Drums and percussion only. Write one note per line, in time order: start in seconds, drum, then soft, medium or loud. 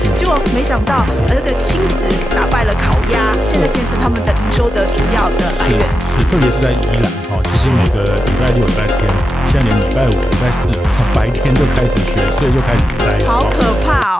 0.05 closed hi-hat medium
0.16 closed hi-hat soft
0.25 open hi-hat medium
0.37 finger snap medium
0.46 snare loud
0.46 closed hi-hat medium
0.67 closed hi-hat medium
0.78 kick medium
0.87 finger snap medium
0.87 closed hi-hat medium
0.87 high tom medium
0.98 kick loud
0.98 snare soft
0.98 high tom medium
1.08 closed hi-hat medium
1.19 mid tom medium
1.28 kick loud
1.28 closed hi-hat medium
1.49 closed hi-hat medium
1.60 closed hi-hat soft
1.69 closed hi-hat medium
1.90 open hi-hat medium
2.10 snare loud
2.10 closed hi-hat medium
2.21 finger snap medium
2.31 closed hi-hat medium
2.42 finger snap medium
2.51 closed hi-hat medium
2.63 kick medium
2.72 closed hi-hat medium
2.93 kick loud
2.93 closed hi-hat medium
3.04 finger snap soft
3.13 closed hi-hat medium
3.24 closed hi-hat soft
3.34 closed hi-hat medium
3.54 open hi-hat medium
3.65 finger snap medium
3.75 snare loud
3.75 closed hi-hat medium
3.95 closed hi-hat medium
4.06 kick medium
4.16 finger snap medium
4.16 closed hi-hat medium
4.27 kick loud
4.36 closed hi-hat medium
4.57 kick loud
4.57 closed hi-hat medium
4.77 closed hi-hat medium
4.89 closed hi-hat soft
4.98 closed hi-hat medium
5.19 open hi-hat medium
5.39 snare loud
5.39 closed hi-hat medium
5.50 finger snap medium
5.60 closed hi-hat medium
5.71 finger snap soft
5.80 closed hi-hat medium
5.91 kick medium
6.01 closed hi-hat medium
6.21 kick loud
6.21 closed hi-hat medium
6.32 finger snap medium
6.42 closed hi-hat medium
6.53 closed hi-hat soft
6.62 closed hi-hat medium
6.83 open hi-hat medium
6.94 finger snap medium
7.03 snare loud
7.03 closed hi-hat medium
7.24 closed hi-hat medium
7.35 kick medium
7.45 finger snap medium
7.45 closed hi-hat medium
7.56 kick loud
7.65 closed hi-hat medium
7.86 kick loud
7.86 closed hi-hat medium
8.06 closed hi-hat medium
8.17 closed hi-hat soft
8.27 closed hi-hat medium
8.47 open hi-hat medium
8.68 snare loud
8.68 closed hi-hat medium
8.79 finger snap medium
8.89 closed hi-hat soft
9.00 finger snap medium
9.09 closed hi-hat medium
9.20 kick medium
9.30 closed hi-hat medium
9.50 kick loud
9.50 closed hi-hat medium
9.61 finger snap medium
9.71 closed hi-hat medium
9.82 closed hi-hat soft
9.91 closed hi-hat medium
10.12 open hi-hat medium
10.23 finger snap medium
10.32 snare loud
10.32 closed hi-hat medium
10.53 closed hi-hat soft
10.64 kick medium
10.73 finger snap medium
10.73 closed hi-hat medium
10.85 kick loud
10.94 closed hi-hat medium
11.14 kick loud
11.14 closed hi-hat medium
11.35 closed hi-hat medium
11.46 closed hi-hat soft
11.56 closed hi-hat medium
11.76 open hi-hat medium
11.97 snare loud
11.97 closed hi-hat medium
12.08 finger snap medium
12.17 closed hi-hat medium
12.28 finger snap medium
12.38 closed hi-hat medium
12.49 kick medium
12.58 closed hi-hat medium
12.79 kick loud
12.79 closed hi-hat medium
12.90 finger snap medium
12.99 closed hi-hat medium
13.11 closed hi-hat soft
13.20 closed hi-hat medium
13.31 closed hi-hat soft
13.41 open hi-hat loud
13.52 finger snap medium
13.61 snare loud
13.61 closed hi-hat medium
13.82 closed hi-hat medium
13.93 kick medium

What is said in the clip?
嗯、结果没想到呃，这个亲子打败了烤鸭，哦、现在变成他们的营收的主要的来源是，是特别是在宜兰哈，其实每个礼拜六、礼拜天。现在连礼拜五、礼拜四白天就开始学，所以就开始塞了，好可怕哦！